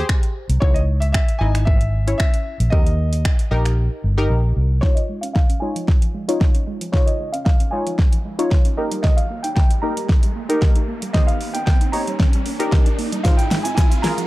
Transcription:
Already playing: G4 G#4 C5
0.09 finger snap, kick
0.23 closed hi-hat
0.49 C2, closed hi-hat
0.60 C#2 D#4 E4 C#5, kick
0.74 D#5, closed hi-hat
1.00 E5, closed hi-hat
1.12 E5, finger snap, kick
1.29 closed hi-hat
1.39 G#1 D#4 E4 D#5 G#5
1.55 finger snap, closed hi-hat
1.65 E5, kick
1.81 closed hi-hat
2.07 C#4 E4 C#5, closed hi-hat
2.18 E5, finger snap, kick
2.34 closed hi-hat
2.60 A#1, closed hi-hat
2.70 D#2 D#4 G4 A#4 D#5, kick
2.87 closed hi-hat
3.13 closed hi-hat
3.25 finger snap, kick
3.39 closed hi-hat
3.51 A#1 D#4 G4 A#4
3.65 finger snap, closed hi-hat
4.04 G1
4.18 D#4 G4 A#4
4.30 A#1
4.56 C2
4.81 C#3 D#4 F4 C#5, kick, snare, riser
4.95 D#5, closed hi-hat
5.09 G#3
5.21 C#4 F5, closed hi-hat
5.33 D#4 F5, kick, snare
5.49 C#4, closed hi-hat
5.60 G#3 D#4 F4 C#5 G#5
5.76 F3, closed hi-hat
5.88 kick, snare
6.02 F3, closed hi-hat
6.15 G#3
6.28 C#4 D#4 F4 C#5, closed hi-hat
6.41 kick, snare
6.55 C#4, closed hi-hat
6.67 G#3
6.81 F3, closed hi-hat
6.92 C#3 D#4 F4 C#5, kick, snare
7.06 D#5, closed hi-hat
7.20 G#3
7.32 C#4 F5, closed hi-hat
7.45 D#4 F5, kick, snare
7.60 C#4, closed hi-hat
7.71 G#3 D#4 F4 C#5 G#5
7.87 F3, closed hi-hat
7.99 kick, snare
8.13 F3, closed hi-hat
8.25 G#3
8.39 C#4 D#4 F4 C#5, closed hi-hat
8.51 D#4, kick, snare
8.65 C#4, closed hi-hat
8.77 A#3 D#4 G4 A#4
8.91 G3, closed hi-hat
9.02 D#3 D#5, kick, snare
9.17 F5, closed hi-hat
9.30 A#3
9.43 D#4 G5, closed hi-hat
9.55 D#5 G5, kick, snare
9.71 D#4, closed hi-hat
9.82 A#3 D#4 G4 A#4 A#5
9.97 G3, closed hi-hat
10.09 kick, snare
10.23 G3, closed hi-hat
10.36 A#3
10.49 D#4 G4 A#4, closed hi-hat
10.62 D#5, kick, snare
10.76 D#4, closed hi-hat
10.88 A#3
11.02 G3, closed hi-hat
11.13 D#3 D#4 G4 C5 D#5, kick, snare
11.27 F5, closed hi-hat
11.41 A#3, open hi-hat
11.53 D#4 G5, closed hi-hat
11.66 D#5 G5, kick, snare
11.81 D#4, closed hi-hat
11.92 A#3 D#4 G4 C#5 A#5, open hi-hat
12.08 G3, closed hi-hat
12.20 kick, snare
12.33 G3, closed hi-hat
12.46 A#3, open hi-hat
12.59 D#4 G4 A#4, closed hi-hat
12.72 D#5, kick, snare
12.86 D#4, closed hi-hat
12.99 A#3, open hi-hat
13.12 G3, closed hi-hat
13.23 G#2 F4 G#4 C5 F5, kick, snare, shaker
13.37 G5, closed hi-hat, shaker
13.51 G#3, snare, open hi-hat, shaker
13.63 C4 G#5, closed hi-hat, shaker
13.75 D#4 G#5, kick, snare, shaker
13.91 C4, closed hi-hat, shaker
14.02 G#3 F4 G#4 A#4 A#5, snare, open hi-hat, shaker
14.18 F3, closed hi-hat, shaker

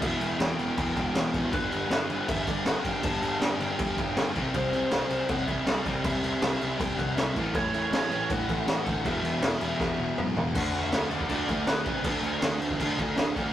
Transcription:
0.01 E1 E2 B2 E3 E5, kick, crash
0.21 E1 E2 B2 E3, crash
0.39 E1 E2 B2 E3 G5, snare, crash
0.58 E1 E2 B2 E3, crash
0.77 E1 E2 B2 E3, kick, crash
0.96 E1 E2 B2 E3, kick, crash
1.15 E1 E2 B2 E3, snare, crash
1.33 A1 E2 B2 E3, kick, crash
1.52 G1 G2 D3 G3 B4, kick, crash
1.71 G1 G2 D3 G3, crash
1.90 G1 G2 D3 G3 B4, snare, crash
2.09 G1 G2 D3 G3, crash
2.28 E2 G2 D3 G3 E5, kick, crash
2.46 G1 G2 D3 G3 D5, kick, crash
2.66 G1 G2 D3 G3 F#5, snare, crash
2.84 G1 G2 D3 G3 G5, kick, crash
3.03 G1 G2 D3 G3 A5, kick, crash
3.22 G1 G2 D3 G3, crash
3.40 G1 G2 D3 G3 G5, snare, crash
3.60 G1 G2 D3 G3, crash
3.79 G1 G2 D3 G3, kick, crash
3.97 G1 G2 D3 G3, kick, crash
4.16 G1 G2 D3 G3, snare, crash
4.35 C2 C3 G3 C4, kick, crash
4.54 C2 C3 G3 C4 C5, kick, crash
4.73 C2 C3 G3 C4, crash
4.91 C2 C3 G3 C4 C5, snare, crash
5.09 C2 C3 G3 C4, crash
5.28 A2 C3 G3 C4 F#5, kick, crash
5.46 C2 C3 G3 C4 E5, kick, crash
5.66 C2 C3 G3 C4 D5, snare, crash
5.85 C2 C3 G3 C4, kick, crash
6.04 C2 C3 G3 C4 E5, kick, crash
6.23 C2 C3 G3 C4, crash
6.42 C2 C3 G3 C4 E5, snare, crash
6.60 C2 C3 G3 C4, crash
6.77 C2 C3 G3 C4 G5, kick, crash
6.97 C2 C3 G3 C4 F#5, kick, crash
7.15 C2 C3 G3 C4 E5, snare, crash
7.35 A1 A2 E3 A3, kick, crash
7.54 A1 A2 E3 A3 C#5, kick, crash
7.72 A1 A2 E3 A3, crash
7.91 A1 A2 E3 A3 C#5, snare, crash
8.10 A1 A2 E3 A3, crash
8.30 G2 A2 E3 A3 F#5, kick, crash
8.48 A1 A2 E3 A3, kick, crash
8.66 A1 A2 E3 A3, snare, crash
8.85 D2 A2 E3 A3, kick, crash
9.04 E1 E2 B2 E3 E5, kick, crash
9.22 E1 E2 B2 E3, crash
9.41 E1 E2 B2 E3, snare, crash
9.60 E1 E2 B2 E3, crash
9.78 E1 E2 B2 E3, kick, snare
9.98 E1 E2 B2 E3
10.16 E1 E2 B2 E3, mid tom
10.35 E1 E2 B2 E3, floor tom
10.54 D2 D3 A3 D4 F#5, kick, crash
10.73 D3 A3 D4, crash
10.82 E5
10.91 D2 D3 A3 D4, snare, crash
11.10 D2 D3 A3 D4 D5, crash
11.20 kick
11.29 D2 D3 A3 D4, kick, crash
11.48 D2 D3 A3 D4, kick, crash
11.67 D2 D3 A3 D4 B4, snare, crash
11.85 C3 D3 A3 D4, kick, crash
12.04 D2 D3 A3 D4 A4, kick, crash
12.22 D2 D3 A3 D4, crash
12.41 D2 D3 A3 D4, snare, crash
12.60 D2 D3 A3 D4, crash
12.71 kick
12.79 D2 D3 A3 D4, kick, crash
12.98 D2 D3 A3 D4, kick, crash
13.16 D2 D3 A3 D4, snare, crash
13.35 D2 D3 A3 D4, kick, crash

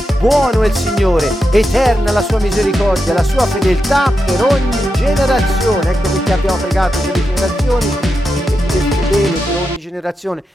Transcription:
0.09 A4 D5, kick, maracas
0.20 F4
0.31 F1 C4 F4, open hi-hat, maracas
0.42 A3 F5, maracas
0.53 F3 F4, kick, maracas
0.64 A3 D5, maracas
0.75 F1 C4 F4, open hi-hat, maracas
0.86 F4 F5, maracas
0.97 F4 A4, kick, maracas
1.08 F4
1.19 F1 C4 E5, open hi-hat, maracas
1.30 A3 F4, maracas
1.41 F3 C5, kick, maracas
1.52 A3 F4, maracas
1.63 F1 C4 F4, kick, open hi-hat, maracas
1.74 F4, maracas
1.85 A4, kick, maracas
1.97 F4
2.08 F1 C4 F4, open hi-hat, maracas
2.19 A3 F4, maracas
2.30 D3 G3 G4 A#4 D5 G5, kick, closed hi-hat, maracas
2.40 G3 G4, maracas
2.52 G1 A#3 G4, open hi-hat, maracas
2.62 D4 G4, closed hi-hat, maracas
2.74 G4 E5, kick, snare, closed hi-hat, maracas
2.85 D4 G4
2.96 G1 A#3 D5, open hi-hat, maracas
3.07 G3 G4, closed hi-hat, maracas
3.18 D3 G4, kick, closed hi-hat, maracas
3.29 G3 G5, maracas
3.39 G1 A#3 G4, open hi-hat, maracas
3.51 D4 G4, maracas
3.62 G4 E5, kick, snare, closed hi-hat, maracas
3.73 D4 G4
3.84 G1 A#3 G4, open hi-hat, maracas
3.95 G3 G5, closed hi-hat, maracas
4.05 D3 G4, kick, closed hi-hat, maracas
4.17 G3 E5, maracas
4.28 G1 A#3 G4, open hi-hat, maracas
4.39 D4 G5, closed hi-hat, maracas
4.50 G4, kick, snare, closed hi-hat, maracas
4.61 D4 G4
4.72 G1 A#3 F5, open hi-hat, maracas
4.83 G3 G4, closed hi-hat, maracas
4.94 D3 E5, kick, closed hi-hat, maracas
5.05 G3 G4, maracas
5.16 G1 A#3 G4, kick, open hi-hat, maracas
5.27 D4 G4, closed hi-hat, maracas
5.38 G4 G5, kick, snare, closed hi-hat, maracas
5.50 D4 G4
5.61 G1 A#3 G4, open hi-hat, maracas
5.72 G3 G4, closed hi-hat, maracas
5.83 D3 D4 F4 A4 D5, kick, closed hi-hat, maracas
5.94 F3 D4, maracas
6.04 D2 A3 D4, open hi-hat, maracas
6.15 D4, closed hi-hat, maracas
6.26 F4 A#4, kick, snare, closed hi-hat, maracas
6.38 D4
6.49 D2 A3 A4, open hi-hat, maracas
6.59 F3 D4, closed hi-hat, maracas
6.71 D3 D4, kick, closed hi-hat, maracas
6.82 F3 D5, maracas
6.93 D2 A3 D4, open hi-hat, maracas
7.04 D4, closed hi-hat, maracas
7.15 F4 A4, kick, snare, closed hi-hat, maracas
7.26 D4
7.37 D2 A3 D4, open hi-hat, maracas
7.48 F3 D5, closed hi-hat, maracas
7.59 D3 D4, kick, closed hi-hat, maracas
7.70 F3 A#4, maracas
7.81 D2 A3 D4, open hi-hat, maracas
7.92 D4 D5, closed hi-hat, maracas
8.03 D4 F4, kick, snare, closed hi-hat, maracas
8.14 D4, maracas
8.25 D2 A3 C5, open hi-hat, maracas
8.36 F3 D4, closed hi-hat, maracas
8.47 D3 A4, kick, closed hi-hat, maracas
8.58 F3 D4, maracas
8.69 D2 A3 D4, kick, open hi-hat, maracas
8.80 D4, closed hi-hat, maracas
8.91 F4 A4, kick, snare, closed hi-hat, maracas
9.03 D4, snare
9.13 D2 A3 D4, open hi-hat, maracas
9.25 F3 D4, snare, closed hi-hat, maracas
9.36 A#1 A#3 D4 F4 D5, crash, downlifter
9.47 F4
9.58 F4
9.69 F4

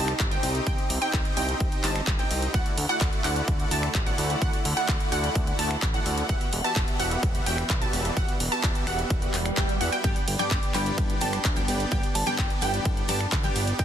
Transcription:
Already playing: C2 C3 C4 D#4 G4 D#5 A5
0.08 finger snap, closed hi-hat
0.20 G1, kick, clap, closed hi-hat
0.31 C4 D#4 G4 D#5 G5, closed hi-hat
0.43 C2, open hi-hat
0.55 closed hi-hat
0.67 C2 C4 G4 G5, kick, closed hi-hat
0.78 closed hi-hat
0.90 C2, open hi-hat
1.02 C4 D#4 G4 D#5 G5, closed hi-hat
1.13 C2, kick, clap, closed hi-hat
1.25 closed hi-hat
1.37 C2 C4 D#4 G4 D#5 G5, open hi-hat
1.49 closed hi-hat
1.60 C2, kick, closed hi-hat
1.72 closed hi-hat
1.84 G1 C4 D#4 G4 D#5 A5, clap, open hi-hat
1.96 finger snap, closed hi-hat
2.07 G1, kick, clap, closed hi-hat
2.19 C4 D#4 G4 D#5 G5, closed hi-hat
2.31 C2, open hi-hat
2.42 closed hi-hat
2.54 D2 D3 A3 E4 F#4 D5 F#5, kick, closed hi-hat
2.66 closed hi-hat
2.78 D2, open hi-hat
2.89 A3 E4 F#4 D5 F#5, closed hi-hat
3.01 D2, kick, clap, closed hi-hat
3.13 closed hi-hat
3.24 D2 A3 E4 F#4 D5 F#5, clap, open hi-hat
3.36 closed hi-hat
3.48 D2, kick, closed hi-hat
3.60 closed hi-hat
3.71 D2 A3 E4 F#4 D5 A5, open hi-hat
3.83 finger snap, closed hi-hat
3.95 A1, kick, clap, closed hi-hat
4.06 A3 E4 F#4 D5 F#5, closed hi-hat
4.18 D2, open hi-hat
4.30 closed hi-hat
4.42 D2 A3 F#5, kick, closed hi-hat
4.53 closed hi-hat
4.65 D2, open hi-hat
4.77 A3 E4 F#4 D5 F#5, closed hi-hat
4.88 D2, kick, clap, closed hi-hat
5.00 closed hi-hat
5.12 D2 A3 E4 F#4 D5 F#5, open hi-hat
5.24 closed hi-hat
5.35 D2, kick, closed hi-hat
5.47 closed hi-hat
5.59 D2 A3 E4 F#4 D5 A5, open hi-hat
5.71 finger snap
5.82 A1, kick, clap, closed hi-hat
5.94 A3 E4 F#4 D5 F#5, closed hi-hat
6.06 D2, open hi-hat
6.18 closed hi-hat
6.29 E1 E3 G3 B3 E5 F#5, kick, closed hi-hat
6.41 closed hi-hat
6.53 E1, open hi-hat
6.64 B3 F#4 G4 E5 A5, closed hi-hat
6.76 E1, kick, clap, closed hi-hat
6.88 closed hi-hat
7.00 E1 B3 F#4 G4 E5 F#5, open hi-hat
7.11 closed hi-hat
7.23 E1, kick, closed hi-hat
7.35 closed hi-hat
7.46 E1 B3 F#4 G4 E5 G5, open hi-hat
7.58 finger snap, closed hi-hat
7.70 B1, kick, clap, closed hi-hat
7.82 B3 F#4 G4 E5 A5, closed hi-hat
7.93 E1, open hi-hat
8.05 closed hi-hat
8.17 E1 B3 F#4 G4 E5 F#5, kick, closed hi-hat
8.29 closed hi-hat
8.40 E1, open hi-hat
8.52 B3 F#4 G4 E5 A5, closed hi-hat
8.63 E1, kick, clap, closed hi-hat
8.75 closed hi-hat
8.87 E1 B3 F#4 G4 E5 F#5, finger snap, open hi-hat
8.99 closed hi-hat
9.10 E1, kick, closed hi-hat, swell
9.22 closed hi-hat
9.34 E1, clap, open hi-hat
9.46 finger snap, closed hi-hat
9.57 E1 B3 F#4 G4 E5 G5, kick, clap, closed hi-hat
9.69 closed hi-hat
9.81 E2 B3 F#4 G4 E5 F#5, open hi-hat
9.92 B3 F#4 G4 E5 G5, closed hi-hat
10.04 G1 G2 D3 G3 B3 D4 G4 D5 G5, kick, closed hi-hat, ride
10.16 closed hi-hat
10.28 G1, open hi-hat, ride
10.39 G2 D3 G3 B3 D4 G4 A4 D5 G5 D6, closed hi-hat
10.51 G1, kick, clap, closed hi-hat, ride
10.63 closed hi-hat
10.74 G1 G2 D3 G3 B3 D4 E4 G4 D5 G5 B5, clap, open hi-hat, ride
10.86 closed hi-hat
10.98 G1, kick, closed hi-hat, ride
11.10 closed hi-hat
11.21 G1 G2 D3 G3 B3 D4 G4 A4 D5 G5 A5, open hi-hat, ride
11.33 finger snap, closed hi-hat
11.45 D2, kick, clap, closed hi-hat, ride
11.56 G2 D3 G3 B3 D4 G4 D5 G5, closed hi-hat
11.68 G1, open hi-hat, ride
11.80 closed hi-hat
11.91 G1 G2 D3 G3 B3 D4 G4 D5 G5, kick, closed hi-hat, ride
12.03 closed hi-hat
12.15 G1 A5, open hi-hat, ride
12.26 G2 D3 G3 B3 D4 G4 A4 D5 G5, closed hi-hat
12.38 G1 G5, kick, clap, closed hi-hat, ride
12.50 closed hi-hat
12.61 G1 G2 D3 G3 B3 D4 E4 G4 D5 G5, open hi-hat, ride
12.74 closed hi-hat
12.85 G1, kick, closed hi-hat, ride
12.97 closed hi-hat
13.08 G1 G2 D3 G3 B3 D4 G4 A4 D5 A5, open hi-hat, ride
13.21 finger snap, closed hi-hat
13.32 D2, kick, clap, closed hi-hat, ride
13.43 G2 D3 G3 B3 D4 G4 D5 G5, closed hi-hat
13.56 G1, open hi-hat, ride
13.67 closed hi-hat
13.78 C2 C3 D#3 G3 C4 D#4 G4 D#5 G5, kick, closed hi-hat, ride

